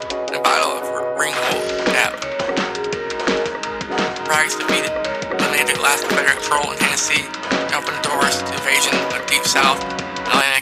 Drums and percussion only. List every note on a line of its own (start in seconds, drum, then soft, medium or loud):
0.02 closed hi-hat soft
0.10 kick loud
0.10 closed hi-hat loud
0.28 closed hi-hat medium
0.46 snare loud
0.46 closed hi-hat loud
0.55 snare soft
0.63 closed hi-hat medium
1.34 snare medium
1.43 snare medium
1.52 kick loud
1.52 closed hi-hat loud
1.52 crash loud
1.52 ride medium
1.69 closed hi-hat medium
1.69 ride medium
1.78 snare soft
1.78 closed hi-hat soft
1.86 snare loud
1.86 closed hi-hat loud
1.86 ride loud
1.96 closed hi-hat soft
1.96 ride soft
2.04 kick medium
2.04 closed hi-hat medium
2.04 ride medium
2.14 cross-stick soft
2.22 closed hi-hat medium
2.22 ride medium
2.31 ride soft
2.39 kick loud
2.39 snare loud
2.39 closed hi-hat medium
2.39 ride medium
2.49 cross-stick medium
2.49 ride soft
2.57 snare loud
2.57 closed hi-hat loud
2.57 ride medium
2.75 closed hi-hat medium
2.75 ride medium
2.84 closed hi-hat soft
2.92 kick loud
2.92 closed hi-hat medium
2.92 ride medium
3.10 closed hi-hat medium
3.10 ride medium
3.19 snare medium
3.19 closed hi-hat soft
3.27 snare loud
3.27 closed hi-hat loud
3.27 ride loud
3.37 snare soft
3.37 closed hi-hat soft
3.45 kick medium
3.45 snare soft
3.45 open hi-hat medium
3.45 ride medium
3.55 cross-stick soft
3.63 closed hi-hat loud
3.63 ride medium
3.81 kick loud
3.81 closed hi-hat medium
3.81 ride medium
3.91 snare soft
3.98 snare loud
3.98 closed hi-hat medium
3.98 ride medium
4.08 kick medium
4.08 snare medium
4.16 closed hi-hat medium
4.16 ride medium
4.25 closed hi-hat soft
4.25 ride soft
4.34 kick loud
4.34 closed hi-hat medium
4.34 ride medium
4.51 closed hi-hat medium
4.51 ride medium
4.61 snare soft
4.61 closed hi-hat soft
4.69 snare loud
4.69 closed hi-hat medium
4.69 ride medium
4.78 closed hi-hat soft
4.78 ride soft
4.87 kick medium
4.87 closed hi-hat medium
4.87 ride medium
4.96 cross-stick soft
5.05 closed hi-hat medium
5.05 ride loud
5.14 ride soft
5.22 kick loud
5.22 closed hi-hat medium
5.22 ride medium
5.31 cross-stick medium
5.40 snare loud
5.40 closed hi-hat medium
5.40 ride medium
5.58 closed hi-hat medium
5.58 ride medium
5.67 closed hi-hat soft
5.75 kick loud
5.75 closed hi-hat medium
5.75 ride medium
5.93 closed hi-hat medium
5.93 ride medium
6.02 snare medium
6.02 closed hi-hat soft
6.10 snare loud
6.10 closed hi-hat medium
6.10 ride loud
6.20 snare soft
6.20 closed hi-hat soft
6.28 kick medium
6.28 snare soft
6.28 open hi-hat medium
6.28 ride medium
6.37 cross-stick soft
6.46 closed hi-hat medium
6.46 ride medium
6.55 cross-stick medium
6.63 kick loud
6.63 closed hi-hat medium
6.81 snare loud
6.81 closed hi-hat medium
6.81 ride loud
6.90 kick medium
6.90 snare soft
6.99 closed hi-hat medium
6.99 ride medium
7.08 closed hi-hat soft
7.08 ride soft
7.16 kick loud
7.16 closed hi-hat medium
7.16 ride medium
7.34 closed hi-hat medium
7.34 ride medium
7.43 snare soft
7.43 closed hi-hat soft
7.52 snare loud
7.52 closed hi-hat medium
7.52 ride loud
7.61 closed hi-hat soft
7.61 ride soft
7.69 kick medium
7.69 closed hi-hat medium
7.69 ride medium
7.78 cross-stick soft
7.87 closed hi-hat medium
7.87 ride medium
7.96 ride soft
8.04 kick loud
8.04 snare loud
8.04 closed hi-hat medium
8.04 ride medium
8.14 cross-stick medium
8.14 ride soft
8.22 snare loud
8.22 closed hi-hat medium
8.22 ride medium
8.39 closed hi-hat medium
8.39 ride medium
8.49 closed hi-hat soft
8.57 kick loud
8.57 closed hi-hat medium
8.57 ride medium
8.75 closed hi-hat medium
8.75 ride medium
8.84 snare medium
8.84 closed hi-hat soft
8.93 snare loud
8.93 closed hi-hat loud
8.93 ride medium
9.02 snare soft
9.02 closed hi-hat soft
9.10 kick medium
9.10 snare soft
9.10 open hi-hat medium
9.10 ride medium
9.20 cross-stick soft
9.28 closed hi-hat medium
9.28 ride medium
9.45 kick loud
9.45 closed hi-hat medium
9.45 ride medium
9.56 snare medium
9.63 snare loud
9.63 closed hi-hat loud
9.63 ride medium
9.72 kick medium
9.72 snare medium
9.81 closed hi-hat medium
9.81 ride medium
9.90 closed hi-hat soft
9.90 ride soft
9.99 kick loud
9.99 closed hi-hat medium
9.99 ride medium
10.16 closed hi-hat medium
10.16 ride medium
10.25 snare soft
10.25 closed hi-hat soft
10.34 snare loud
10.34 closed hi-hat loud
10.34 ride loud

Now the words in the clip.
in the Battle of Ringgold Gap. Bragg's defeat eliminated the last Confederate troll in Tennessee and opened the doors to invasion of the Deep South Atlanta